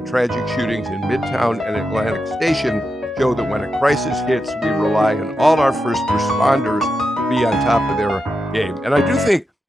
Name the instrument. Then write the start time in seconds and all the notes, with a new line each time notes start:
grand piano
Already playing: D#3 F#3 B3 D#4 F#4 B4
0.29 G#1 G#2 B4
0.50 D#5
0.66 D#3 G#3 B3
0.86 G#5
1.03 G1 G2 G5
1.23 F5
1.38 G3 B3 D4
1.60 E5
1.74 F#1 F#2
1.95 D#5
2.11 A#3 C#4 F#4 C#5
2.31 F#5
2.47 C#2 C#3 E5
2.67 D#5
2.82 A#3 C#4 F#4
3.02 C#5
3.17 C#2 C#3
3.38 E5
3.54 A#3 C#4 F#4
3.73 F#5
3.89 B1 B2 G#5
4.11 F#5
4.27 B3 D#4 F#4 D#5
4.48 E5
4.62 D#3 G4 D#5
4.84 C#5
5.00 C#3 E4
5.37 B2 D#4
5.57 G5
5.74 A#2 C#4
5.94 A#5
6.08 G#2 B3 B5
6.30 C#6
6.44 B2 D#4
6.66 B5
6.81 A#2 C#4 C#6
7.00 D#6
7.17 B2 D#4 B5
7.37 A#5
7.52 C#2 C#3 G#5
7.73 B5
7.89 B3 C#4 G#4 G#5
8.10 F5
8.25 G#1 G#2
8.62 B3 C#4 G#4
8.96 F#1 F#2 C#5
9.17 E5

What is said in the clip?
tragic shootings in Midtown and Atlantic Station show that when a crisis hits, we rely on all our first responders to be on top of their game. And I do think